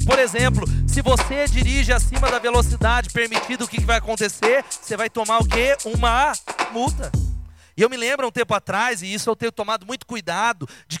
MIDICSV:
0, 0, Header, 1, 3, 480
1, 0, Start_track
1, 0, Tempo, 540541
1, 579, Time_signature, 4, 2, 24, 8
1, 7939, End_track
2, 0, Start_track
2, 0, Title_t, "Analog synth bass"
2, 0, Program_c, 0, 38
2, 342, Note_on_c, 0, 36, 95
2, 510, Note_off_c, 0, 36, 0
2, 583, Note_on_c, 0, 29, 93
2, 883, Note_off_c, 0, 29, 0
2, 956, Note_on_c, 0, 29, 79
2, 1024, Note_off_c, 0, 29, 0
2, 1303, Note_on_c, 0, 29, 89
2, 1471, Note_off_c, 0, 29, 0
2, 1542, Note_on_c, 0, 29, 94
2, 1843, Note_off_c, 0, 29, 0
2, 1917, Note_on_c, 0, 29, 86
2, 1985, Note_off_c, 0, 29, 0
2, 2259, Note_on_c, 0, 36, 97
2, 2429, Note_off_c, 0, 36, 0
2, 7939, End_track
3, 0, Start_track
3, 0, Title_t, "Drums"
3, 4, Note_on_c, 9, 82, 43
3, 93, Note_off_c, 9, 82, 0
3, 104, Note_on_c, 9, 39, 98
3, 108, Note_on_c, 9, 82, 31
3, 193, Note_off_c, 9, 39, 0
3, 197, Note_off_c, 9, 82, 0
3, 347, Note_on_c, 9, 82, 75
3, 436, Note_off_c, 9, 82, 0
3, 482, Note_on_c, 9, 82, 45
3, 571, Note_off_c, 9, 82, 0
3, 585, Note_on_c, 9, 82, 35
3, 674, Note_off_c, 9, 82, 0
3, 823, Note_on_c, 9, 82, 76
3, 912, Note_off_c, 9, 82, 0
3, 956, Note_on_c, 9, 36, 107
3, 960, Note_on_c, 9, 82, 44
3, 1044, Note_off_c, 9, 36, 0
3, 1049, Note_off_c, 9, 82, 0
3, 1058, Note_on_c, 9, 39, 97
3, 1062, Note_on_c, 9, 82, 31
3, 1147, Note_off_c, 9, 39, 0
3, 1151, Note_off_c, 9, 82, 0
3, 1301, Note_on_c, 9, 82, 79
3, 1390, Note_off_c, 9, 82, 0
3, 1436, Note_on_c, 9, 36, 104
3, 1437, Note_on_c, 9, 82, 45
3, 1524, Note_off_c, 9, 36, 0
3, 1526, Note_off_c, 9, 82, 0
3, 1542, Note_on_c, 9, 82, 33
3, 1631, Note_off_c, 9, 82, 0
3, 1780, Note_on_c, 9, 82, 75
3, 1869, Note_off_c, 9, 82, 0
3, 1913, Note_on_c, 9, 39, 30
3, 1916, Note_on_c, 9, 82, 45
3, 2001, Note_off_c, 9, 39, 0
3, 2005, Note_off_c, 9, 82, 0
3, 2017, Note_on_c, 9, 39, 89
3, 2020, Note_on_c, 9, 82, 30
3, 2105, Note_off_c, 9, 39, 0
3, 2109, Note_off_c, 9, 82, 0
3, 2259, Note_on_c, 9, 36, 56
3, 2260, Note_on_c, 9, 82, 75
3, 2348, Note_off_c, 9, 36, 0
3, 2349, Note_off_c, 9, 82, 0
3, 2396, Note_on_c, 9, 82, 43
3, 2485, Note_off_c, 9, 82, 0
3, 2498, Note_on_c, 9, 36, 107
3, 2501, Note_on_c, 9, 82, 34
3, 2587, Note_off_c, 9, 36, 0
3, 2590, Note_off_c, 9, 82, 0
3, 2742, Note_on_c, 9, 82, 74
3, 2831, Note_off_c, 9, 82, 0
3, 2880, Note_on_c, 9, 82, 40
3, 2969, Note_off_c, 9, 82, 0
3, 2978, Note_on_c, 9, 39, 95
3, 2982, Note_on_c, 9, 82, 32
3, 3067, Note_off_c, 9, 39, 0
3, 3071, Note_off_c, 9, 82, 0
3, 3222, Note_on_c, 9, 82, 78
3, 3311, Note_off_c, 9, 82, 0
3, 3355, Note_on_c, 9, 36, 102
3, 3360, Note_on_c, 9, 82, 42
3, 3444, Note_off_c, 9, 36, 0
3, 3449, Note_off_c, 9, 82, 0
3, 3466, Note_on_c, 9, 82, 33
3, 3555, Note_off_c, 9, 82, 0
3, 3706, Note_on_c, 9, 82, 77
3, 3795, Note_off_c, 9, 82, 0
3, 3840, Note_on_c, 9, 82, 43
3, 3929, Note_off_c, 9, 82, 0
3, 3940, Note_on_c, 9, 39, 90
3, 3944, Note_on_c, 9, 82, 30
3, 4029, Note_off_c, 9, 39, 0
3, 4033, Note_off_c, 9, 82, 0
3, 4185, Note_on_c, 9, 82, 77
3, 4274, Note_off_c, 9, 82, 0
3, 4323, Note_on_c, 9, 82, 42
3, 4411, Note_off_c, 9, 82, 0
3, 4426, Note_on_c, 9, 82, 32
3, 4515, Note_off_c, 9, 82, 0
3, 4667, Note_on_c, 9, 82, 75
3, 4756, Note_off_c, 9, 82, 0
3, 4797, Note_on_c, 9, 36, 98
3, 4805, Note_on_c, 9, 82, 43
3, 4886, Note_off_c, 9, 36, 0
3, 4894, Note_off_c, 9, 82, 0
3, 4906, Note_on_c, 9, 39, 81
3, 4910, Note_on_c, 9, 82, 32
3, 4995, Note_off_c, 9, 39, 0
3, 4998, Note_off_c, 9, 82, 0
3, 5147, Note_on_c, 9, 82, 73
3, 5236, Note_off_c, 9, 82, 0
3, 5277, Note_on_c, 9, 36, 94
3, 5284, Note_on_c, 9, 82, 39
3, 5366, Note_off_c, 9, 36, 0
3, 5372, Note_off_c, 9, 82, 0
3, 5386, Note_on_c, 9, 82, 31
3, 5475, Note_off_c, 9, 82, 0
3, 5627, Note_on_c, 9, 82, 76
3, 5716, Note_off_c, 9, 82, 0
3, 5759, Note_on_c, 9, 39, 28
3, 5763, Note_on_c, 9, 82, 44
3, 5848, Note_off_c, 9, 39, 0
3, 5852, Note_off_c, 9, 82, 0
3, 5859, Note_on_c, 9, 39, 83
3, 5863, Note_on_c, 9, 82, 29
3, 5948, Note_off_c, 9, 39, 0
3, 5952, Note_off_c, 9, 82, 0
3, 6099, Note_on_c, 9, 36, 55
3, 6103, Note_on_c, 9, 82, 75
3, 6188, Note_off_c, 9, 36, 0
3, 6192, Note_off_c, 9, 82, 0
3, 6241, Note_on_c, 9, 82, 41
3, 6330, Note_off_c, 9, 82, 0
3, 6338, Note_on_c, 9, 43, 90
3, 6338, Note_on_c, 9, 46, 74
3, 6339, Note_on_c, 9, 36, 85
3, 6427, Note_off_c, 9, 43, 0
3, 6427, Note_off_c, 9, 46, 0
3, 6428, Note_off_c, 9, 36, 0
3, 7939, End_track
0, 0, End_of_file